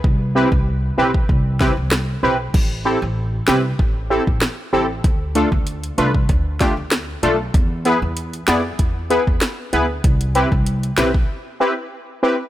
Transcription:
<<
  \new Staff \with { instrumentName = "Synth stab" } { \time 4/4 \key a \minor \tempo 4 = 96 r8 <c' e' g' b'>8 r8 <c' e' g' b'>8 r8 <c' e' g' b'>8 r8 <c' e' g' b'>8 | r8 <c' e' g' a'>8 r8 <c' e' g' b'>8 r8 <c' e' g' a'>8 r8 <c' e' g' a'>8 | r8 <a d' f' a'>8 r8 <a d' f' b'>8 r8 <a d' f' g'>8 r8 <a d' f' a'>8 | r8 <b e' gis' b'>8 r8 <b e' gis' d''>8 r8 <b e' gis' b'>8 r8 <b e' gis' b'>8 |
r8 <c' e' g' b'>8 r8 <c' e' g' b'>8 r8 <c' e' g' b'>8 r8 <c' e' g' b'>8 | }
  \new Staff \with { instrumentName = "Upright bass" } { \clef bass \time 4/4 \key a \minor c,8. c,8. b,,8 c,8. c,8. b,,8 | a,,8. a,,8. c,8 a,,8. a,,16 r8 a,,8 | d,8. d,8. c,8 d,8. d,8. b,,8 | e,8. e,8. f,8 e,8. e,16 r8 d,8 |
c,8. c,8. b,,8 r2 | }
  \new DrumStaff \with { instrumentName = "Drums" } \drummode { \time 4/4 bd8. bd16 r8. bd16 bd8 <bd sn>8 <ss sn>4 | <cymc bd>4 r8 <ss sn>8 bd8. bd16 <ss sn>4 | <hh bd>8 hh16 bd16 hh16 hh16 hh16 bd16 <hh bd>8 <hh bd sn>8 <hh ss sn>8 hh8 | <hh bd>8 hh8 hh16 hh16 <hh ss sn>8 <hh bd>8 hh16 bd16 <hh ss sn>8 hh8 |
<hh bd>16 hh16 hh16 bd16 hh16 hh16 <hh ss sn>16 bd16 r4 r4 | }
>>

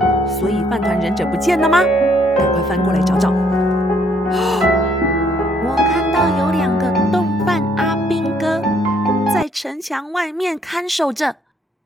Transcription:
\new Staff \with { instrumentName = "Grand piano" } { \time 3/4 \key cis \minor \tempo 4 = 77 << { fis''4 e''4 dis''16 cis''8. | bis'2. | e''4. gis''8 a''4 | a''4 gis''4 a''16 bis''16 a''16 gis''16 | } \\ { cis,8 gis8 gis'8 cis'8 gis'8 cis'8 | cis,8 fis8 gis'8 fis'8 gis'8 fis'8 | cis,8 e8 gis'8 e'8 fis,8 <cis' fis'>8 | gis,8 cis8 e'8 cis'8 gis,8 <bis gis'>8 | } >> }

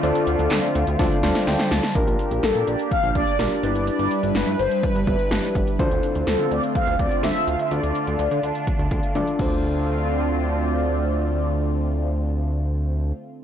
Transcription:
<<
  \new Staff \with { instrumentName = "Analog polysynth" } { \time 4/4 \key d \minor \tempo 4 = 125 d''2. r4 | r4 a'8 d''8 f''8 d''4. | d''4 b'8 c''8 b'8 b'4 r8 | r4 a'8 d''8 f''8 d''8 e''8 f''16 e''16 |
d''2. r8 d''8~ | d''1~ | d''1 | }
  \new Staff \with { instrumentName = "Synth keys" } { \time 4/4 \key d \minor << { r2 r8 f''8 g''8 a''8 | r1 | r1 | r1 |
r1 | r1 | r1 | } \\ { <d' f' a' c'' d''>4. r8 <d' f' a' c'' d''>8 <d' f' a' c'' d''>4 r8 | <d' f' g' bes'>4. r4. <d' f' g' bes'>8 <d' e' g' b'>8~ | <d' e' g' b'>4 r2 <d' e' g' b'>4 | <d' f' a' c''>4. r4. <d' f' a' c''>4 |
<d' f' a' d''>4. r4. <d' f' a' d''>8 <d' f' a' c''>8~ | <d' f' a' c''>1~ | <d' f' a' c''>1 | } >> }
  \new Staff \with { instrumentName = "Analog synth pad" } { \time 4/4 \key d \minor << { <d a f'>1 | <bes g'>2.~ <bes g'>8 <g b'>8~ | <g b'>1 | <d a f'>1~ |
<d a f'>2.~ <d a f'>8 <d a c' f'>8~ | <d a c' f'>1~ | <d a c' f'>1 | } \\ { c'1 | d'2.~ d'8 e'8~ | e'1 | c'1 |
d'2.~ d'8 r8 | r1 | r1 | } >> }
  \new Staff \with { instrumentName = "Analog synth bass" } { \clef bass \time 4/4 \key d \minor d,16 r16 d,16 d,16 d,16 r16 d,16 d,16 d,16 r16 d,16 r16 d,16 r16 d,16 r16 | bes,,16 bes,,16 r16 bes,,16 bes,,16 bes,16 bes,,16 r8 bes,,16 bes,,16 r16 bes,,16 r16 g,,8~ | g,,16 g,,16 r16 g,,16 g,,16 g,16 g,,16 r8 g,,16 g,,16 r16 g,,16 r16 g,,16 r16 | d,16 d,16 r16 d,16 d,16 d16 d,16 r8 d,16 d,16 r16 d,16 r16 d,16 r16 |
d,16 d,16 r16 d,16 d,16 d16 d,16 r8 d,16 d,16 r16 d,16 r16 d,8~ | d,1~ | d,1 | }
  \new DrumStaff \with { instrumentName = "Drums" } \drummode { \time 4/4 hh16 hh16 hh16 hh16 <hc hh sn>16 hh16 hh16 hh16 <hh bd sn>16 hh16 <hh sn>16 <hh sn>16 <hh sn>16 <hh sn>16 <hho sn>16 <hh sn>16 | <hh bd>16 hh16 hh16 hh16 <hh sn>16 hh16 hh16 hh16 <hh bd>16 hh16 <hh bd>16 hh16 <hh sn>16 hh16 hh16 hh16 | hh16 hh16 hh16 hh16 <hh sn>16 hh16 hh16 hh16 <hh bd>16 hh16 <hh bd>16 hh16 <hh sn>16 hh16 <hh bd>16 hh16 | <hh bd>16 hh16 hh16 hh16 <hh sn>16 hh16 hh16 hh16 <hh bd>16 hh16 <hh bd>16 hh16 <hh sn>16 hh16 hh16 hh16 |
hh16 hh16 hh16 hh16 hh16 hh16 hh16 hh16 <hh bd>16 hh16 <hh bd>16 hh16 <hh tommh>16 hh16 <cymc bd>8 | r4 r4 r4 r4 | r4 r4 r4 r4 | }
>>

